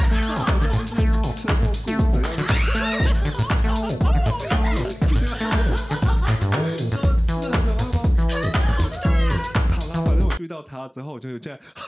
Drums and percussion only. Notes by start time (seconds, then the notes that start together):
0.12 shaker
0.23 open hi-hat
0.36 closed hi-hat, shaker
0.48 kick, clap, closed hi-hat, shaker
0.62 shaker
0.73 open hi-hat
0.87 closed hi-hat, shaker
0.98 kick, closed hi-hat, shaker
1.13 shaker
1.23 open hi-hat
1.37 closed hi-hat, shaker
1.49 kick, clap, closed hi-hat, shaker
1.63 shaker
1.74 open hi-hat
1.88 closed hi-hat, shaker
1.99 kick, closed hi-hat, shaker
2.14 shaker
2.24 clap, open hi-hat
2.38 closed hi-hat, shaker
2.49 kick, clap, closed hi-hat, shaker
2.64 shaker
2.75 open hi-hat
2.89 closed hi-hat, shaker
3.00 kick, closed hi-hat, shaker
3.14 shaker
3.25 open hi-hat
3.39 closed hi-hat, shaker
3.50 kick, clap, closed hi-hat, shaker
3.65 shaker
3.76 open hi-hat
3.89 closed hi-hat, shaker
4.01 kick, closed hi-hat, shaker
4.15 shaker
4.26 open hi-hat
4.40 closed hi-hat, shaker
4.51 kick, clap, closed hi-hat, shaker
4.66 shaker
4.76 open hi-hat
4.90 closed hi-hat, shaker
5.02 kick, closed hi-hat, shaker
5.16 shaker
5.27 open hi-hat
5.40 closed hi-hat, shaker
5.52 kick, clap, closed hi-hat, shaker
5.66 shaker
5.77 open hi-hat
5.91 closed hi-hat, shaker
6.02 kick, closed hi-hat, shaker
6.17 shaker
6.28 clap, open hi-hat
6.41 closed hi-hat, shaker
6.53 clap, closed hi-hat, shaker
6.67 shaker
6.78 open hi-hat
6.92 closed hi-hat, shaker
7.03 kick, closed hi-hat, shaker
7.18 shaker
7.28 open hi-hat
7.42 closed hi-hat, shaker
7.54 kick, clap, closed hi-hat, shaker
7.68 shaker
7.79 open hi-hat
7.93 closed hi-hat, shaker
8.04 kick, closed hi-hat, shaker
8.19 shaker
8.29 open hi-hat
8.43 closed hi-hat, shaker
8.55 kick, clap, closed hi-hat, shaker
8.69 shaker
8.80 open hi-hat
8.93 closed hi-hat, shaker
9.05 kick, closed hi-hat, shaker
9.19 shaker
9.30 open hi-hat
9.44 closed hi-hat, shaker
9.55 kick, clap, closed hi-hat, shaker
9.70 shaker
9.81 open hi-hat
9.94 closed hi-hat, shaker
10.06 kick, closed hi-hat, shaker
10.20 shaker
10.31 clap, open hi-hat